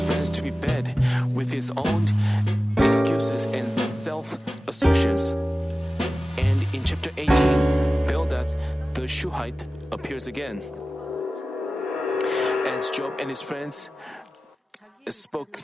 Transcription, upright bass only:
0, 0, Header, 1, 2, 480
1, 0, Start_track
1, 0, Key_signature, 2, "major"
1, 0, Tempo, 872093
1, 1024, Tempo, 931677
1, 1503, Time_signature, 4, 2, 24, 8
1, 1504, Tempo, 988468
1, 1984, Tempo, 1063830
1, 2464, Tempo, 1158301
1, 2944, Tempo, 1290323
1, 3424, Tempo, 1366743
1, 5972, End_track
2, 0, Start_track
2, 0, Title_t, "Upright bass"
2, 0, Program_c, 0, 32
2, 0, Note_on_c, 0, 40, 63
2, 350, Note_off_c, 0, 40, 0
2, 368, Note_on_c, 0, 47, 59
2, 520, Note_off_c, 0, 47, 0
2, 533, Note_on_c, 0, 47, 70
2, 1001, Note_off_c, 0, 47, 0
2, 1024, Note_on_c, 0, 44, 56
2, 1483, Note_off_c, 0, 44, 0
2, 1500, Note_on_c, 0, 45, 64
2, 2443, Note_off_c, 0, 45, 0
2, 2464, Note_on_c, 0, 40, 73
2, 3083, Note_off_c, 0, 40, 0
2, 3097, Note_on_c, 0, 43, 52
2, 3246, Note_off_c, 0, 43, 0
2, 3256, Note_on_c, 0, 40, 54
2, 3411, Note_off_c, 0, 40, 0
2, 3419, Note_on_c, 0, 38, 72
2, 4773, Note_off_c, 0, 38, 0
2, 5972, End_track
0, 0, End_of_file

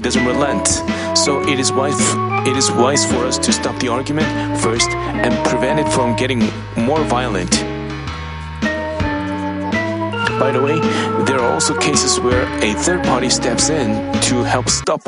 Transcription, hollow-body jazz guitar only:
0, 0, Header, 1, 2, 480
1, 0, Start_track
1, 0, Tempo, 552486
1, 282, Time_signature, 4, 2, 24, 8
1, 12896, End_track
2, 0, Start_track
2, 0, Title_t, "Hollow-body jazz guitar"
2, 0, Program_c, 0, 26
2, 0, Note_on_c, 0, 57, 36
2, 0, Note_on_c, 0, 63, 43
2, 0, Note_on_c, 0, 68, 45
2, 99, Note_off_c, 0, 57, 0
2, 102, Note_off_c, 0, 63, 0
2, 105, Note_off_c, 0, 68, 0
2, 278, Note_on_c, 0, 62, 49
2, 280, Note_on_c, 0, 52, 45
2, 288, Note_on_c, 0, 68, 51
2, 288, Note_on_c, 0, 73, 57
2, 580, Note_off_c, 0, 62, 0
2, 581, Note_off_c, 0, 52, 0
2, 585, Note_off_c, 0, 68, 0
2, 585, Note_off_c, 0, 73, 0
2, 1087, Note_on_c, 0, 52, 48
2, 1097, Note_on_c, 0, 62, 49
2, 1100, Note_on_c, 0, 68, 52
2, 1100, Note_on_c, 0, 73, 53
2, 1227, Note_off_c, 0, 52, 0
2, 1232, Note_off_c, 0, 62, 0
2, 1233, Note_off_c, 0, 68, 0
2, 1234, Note_off_c, 0, 73, 0
2, 2687, Note_on_c, 0, 52, 49
2, 2691, Note_on_c, 0, 62, 48
2, 2697, Note_on_c, 0, 68, 52
2, 2698, Note_on_c, 0, 73, 52
2, 2989, Note_off_c, 0, 52, 0
2, 2991, Note_off_c, 0, 62, 0
2, 2994, Note_off_c, 0, 68, 0
2, 2995, Note_off_c, 0, 73, 0
2, 4464, Note_on_c, 0, 57, 56
2, 4472, Note_on_c, 0, 63, 62
2, 4472, Note_on_c, 0, 68, 67
2, 4601, Note_off_c, 0, 57, 0
2, 4605, Note_off_c, 0, 63, 0
2, 4605, Note_off_c, 0, 68, 0
2, 4940, Note_on_c, 0, 57, 55
2, 4946, Note_on_c, 0, 63, 55
2, 4952, Note_on_c, 0, 68, 59
2, 5079, Note_off_c, 0, 57, 0
2, 5082, Note_off_c, 0, 63, 0
2, 5085, Note_off_c, 0, 68, 0
2, 6058, Note_on_c, 0, 63, 55
2, 6060, Note_on_c, 0, 57, 57
2, 6063, Note_on_c, 0, 68, 52
2, 6357, Note_off_c, 0, 63, 0
2, 6358, Note_off_c, 0, 57, 0
2, 6359, Note_off_c, 0, 68, 0
2, 6541, Note_on_c, 0, 57, 43
2, 6548, Note_on_c, 0, 63, 41
2, 6552, Note_on_c, 0, 68, 42
2, 6838, Note_off_c, 0, 57, 0
2, 6841, Note_off_c, 0, 63, 0
2, 6843, Note_off_c, 0, 68, 0
2, 9418, Note_on_c, 0, 52, 60
2, 9426, Note_on_c, 0, 58, 62
2, 9430, Note_on_c, 0, 63, 58
2, 9713, Note_off_c, 0, 52, 0
2, 9716, Note_off_c, 0, 58, 0
2, 9719, Note_off_c, 0, 63, 0
2, 11330, Note_on_c, 0, 52, 46
2, 11331, Note_on_c, 0, 58, 51
2, 11335, Note_on_c, 0, 63, 49
2, 11806, Note_off_c, 0, 52, 0
2, 11806, Note_off_c, 0, 58, 0
2, 11808, Note_off_c, 0, 63, 0
2, 12896, End_track
0, 0, End_of_file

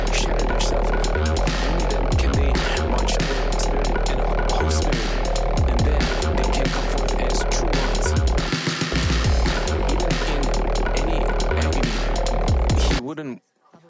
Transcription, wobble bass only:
0, 0, Header, 1, 2, 480
1, 0, Start_track
1, 0, Key_signature, -6, "minor"
1, 0, Tempo, 431655
1, 678, Time_signature, 4, 2, 24, 8
1, 14448, End_track
2, 0, Start_track
2, 0, Title_t, "Wobble bass"
2, 0, Program_c, 0, 39
2, 0, Note_on_c, 0, 27, 100
2, 299, Note_off_c, 0, 27, 0
2, 318, Note_on_c, 0, 27, 103
2, 539, Note_off_c, 0, 27, 0
2, 558, Note_on_c, 0, 27, 105
2, 779, Note_off_c, 0, 27, 0
2, 798, Note_on_c, 0, 27, 100
2, 1259, Note_off_c, 0, 27, 0
2, 1278, Note_on_c, 0, 39, 103
2, 1499, Note_off_c, 0, 39, 0
2, 1518, Note_on_c, 0, 29, 101
2, 2185, Note_off_c, 0, 29, 0
2, 2185, Note_on_c, 0, 28, 101
2, 2459, Note_off_c, 0, 28, 0
2, 2478, Note_on_c, 0, 37, 100
2, 2578, Note_off_c, 0, 37, 0
2, 2598, Note_on_c, 0, 27, 101
2, 3059, Note_off_c, 0, 27, 0
2, 3077, Note_on_c, 0, 39, 92
2, 3179, Note_off_c, 0, 39, 0
2, 3198, Note_on_c, 0, 30, 98
2, 3419, Note_off_c, 0, 30, 0
2, 3438, Note_on_c, 0, 27, 100
2, 4139, Note_off_c, 0, 27, 0
2, 4158, Note_on_c, 0, 27, 102
2, 4379, Note_off_c, 0, 27, 0
2, 4398, Note_on_c, 0, 27, 100
2, 4619, Note_off_c, 0, 27, 0
2, 4638, Note_on_c, 0, 27, 99
2, 5099, Note_off_c, 0, 27, 0
2, 5118, Note_on_c, 0, 39, 101
2, 5339, Note_off_c, 0, 39, 0
2, 5358, Note_on_c, 0, 27, 98
2, 5819, Note_off_c, 0, 27, 0
2, 5838, Note_on_c, 0, 27, 96
2, 6419, Note_off_c, 0, 27, 0
2, 6438, Note_on_c, 0, 27, 99
2, 6899, Note_off_c, 0, 27, 0
2, 6918, Note_on_c, 0, 39, 100
2, 7019, Note_off_c, 0, 39, 0
2, 7039, Note_on_c, 0, 30, 100
2, 7259, Note_off_c, 0, 30, 0
2, 7279, Note_on_c, 0, 27, 100
2, 7979, Note_off_c, 0, 27, 0
2, 7998, Note_on_c, 0, 27, 102
2, 8219, Note_off_c, 0, 27, 0
2, 8238, Note_on_c, 0, 27, 100
2, 8459, Note_off_c, 0, 27, 0
2, 8478, Note_on_c, 0, 27, 104
2, 8939, Note_off_c, 0, 27, 0
2, 8958, Note_on_c, 0, 39, 98
2, 9179, Note_off_c, 0, 39, 0
2, 9198, Note_on_c, 0, 27, 100
2, 9419, Note_off_c, 0, 27, 0
2, 9919, Note_on_c, 0, 34, 99
2, 10259, Note_off_c, 0, 34, 0
2, 10278, Note_on_c, 0, 27, 97
2, 10739, Note_off_c, 0, 27, 0
2, 10757, Note_on_c, 0, 39, 98
2, 10859, Note_off_c, 0, 39, 0
2, 10878, Note_on_c, 0, 30, 100
2, 11099, Note_off_c, 0, 30, 0
2, 11119, Note_on_c, 0, 27, 97
2, 11819, Note_off_c, 0, 27, 0
2, 11839, Note_on_c, 0, 27, 99
2, 12059, Note_off_c, 0, 27, 0
2, 12079, Note_on_c, 0, 27, 99
2, 12299, Note_off_c, 0, 27, 0
2, 12319, Note_on_c, 0, 27, 105
2, 12779, Note_off_c, 0, 27, 0
2, 12798, Note_on_c, 0, 39, 102
2, 13019, Note_off_c, 0, 39, 0
2, 13038, Note_on_c, 0, 27, 98
2, 13499, Note_off_c, 0, 27, 0
2, 13519, Note_on_c, 0, 27, 99
2, 14099, Note_off_c, 0, 27, 0
2, 14118, Note_on_c, 0, 27, 100
2, 14448, Note_off_c, 0, 27, 0
2, 14448, End_track
0, 0, End_of_file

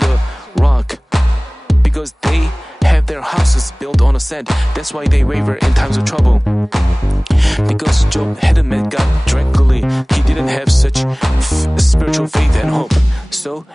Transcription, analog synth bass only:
0, 0, Header, 1, 2, 480
1, 0, Start_track
1, 0, Key_signature, -4, "major"
1, 0, Tempo, 560748
1, 493, Time_signature, 4, 2, 24, 8
1, 11742, End_track
2, 0, Start_track
2, 0, Title_t, "Analog synth bass"
2, 0, Program_c, 0, 38
2, 4333, Note_on_c, 0, 32, 102
2, 4411, Note_off_c, 0, 32, 0
2, 4452, Note_on_c, 0, 32, 92
2, 4530, Note_off_c, 0, 32, 0
2, 4572, Note_on_c, 0, 44, 97
2, 4728, Note_off_c, 0, 44, 0
2, 4813, Note_on_c, 0, 32, 105
2, 4891, Note_off_c, 0, 32, 0
2, 4931, Note_on_c, 0, 32, 96
2, 5009, Note_off_c, 0, 32, 0
2, 5050, Note_on_c, 0, 44, 92
2, 5207, Note_off_c, 0, 44, 0
2, 5294, Note_on_c, 0, 32, 103
2, 5450, Note_off_c, 0, 32, 0
2, 5532, Note_on_c, 0, 44, 96
2, 5688, Note_off_c, 0, 44, 0
2, 5774, Note_on_c, 0, 41, 102
2, 5930, Note_off_c, 0, 41, 0
2, 6013, Note_on_c, 0, 31, 87
2, 6169, Note_off_c, 0, 31, 0
2, 6253, Note_on_c, 0, 32, 114
2, 6331, Note_off_c, 0, 32, 0
2, 6372, Note_on_c, 0, 32, 100
2, 6450, Note_off_c, 0, 32, 0
2, 6493, Note_on_c, 0, 44, 106
2, 6649, Note_off_c, 0, 44, 0
2, 6735, Note_on_c, 0, 32, 100
2, 6812, Note_off_c, 0, 32, 0
2, 6851, Note_on_c, 0, 32, 93
2, 6930, Note_off_c, 0, 32, 0
2, 6974, Note_on_c, 0, 44, 88
2, 7130, Note_off_c, 0, 44, 0
2, 7216, Note_on_c, 0, 32, 108
2, 7371, Note_off_c, 0, 32, 0
2, 7452, Note_on_c, 0, 44, 105
2, 7609, Note_off_c, 0, 44, 0
2, 7695, Note_on_c, 0, 39, 93
2, 7850, Note_off_c, 0, 39, 0
2, 7932, Note_on_c, 0, 36, 95
2, 8166, Note_off_c, 0, 36, 0
2, 8293, Note_on_c, 0, 36, 93
2, 8371, Note_off_c, 0, 36, 0
2, 8414, Note_on_c, 0, 48, 105
2, 8569, Note_off_c, 0, 48, 0
2, 8654, Note_on_c, 0, 36, 102
2, 8732, Note_off_c, 0, 36, 0
2, 8774, Note_on_c, 0, 36, 97
2, 8852, Note_off_c, 0, 36, 0
2, 8894, Note_on_c, 0, 48, 92
2, 9050, Note_off_c, 0, 48, 0
2, 9134, Note_on_c, 0, 36, 98
2, 9290, Note_off_c, 0, 36, 0
2, 9376, Note_on_c, 0, 48, 90
2, 9531, Note_off_c, 0, 48, 0
2, 9614, Note_on_c, 0, 36, 99
2, 9770, Note_off_c, 0, 36, 0
2, 9855, Note_on_c, 0, 39, 97
2, 10089, Note_off_c, 0, 39, 0
2, 10216, Note_on_c, 0, 39, 92
2, 10293, Note_off_c, 0, 39, 0
2, 10334, Note_on_c, 0, 51, 103
2, 10490, Note_off_c, 0, 51, 0
2, 10574, Note_on_c, 0, 39, 103
2, 10652, Note_off_c, 0, 39, 0
2, 10692, Note_on_c, 0, 39, 99
2, 10770, Note_off_c, 0, 39, 0
2, 10812, Note_on_c, 0, 51, 98
2, 10969, Note_off_c, 0, 51, 0
2, 11742, End_track
0, 0, End_of_file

